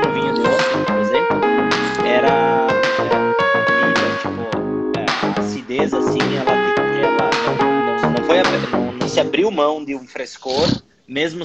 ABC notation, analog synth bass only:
X:1
M:4/4
L:1/16
Q:1/4=107
K:Ab
V:1 name="Analog synth bass" clef=bass
A,,,3 B,,, z A,,, A,,2 z A,,, z A,,, C,,2 B,,,2 | B,,,3 A,,, z B,,, B,,2 z B,,, z B,,, A,,,2 G,,,2 | A,,,3 B,,, z A,,, A,,2 z A,,, z A,,, C,,2 C,,2 | D,,3 D,, z D,, D,2 z E,, z D,, D,,2 G,,,2 |
A,,,2 z12 z2 |]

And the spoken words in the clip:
no vinho de ontem, por exemplo, era uh, vida, tipo, a acidez assim, ela, te, ela não, não, não, foi, não, não se abriu mão de um frescor mesmo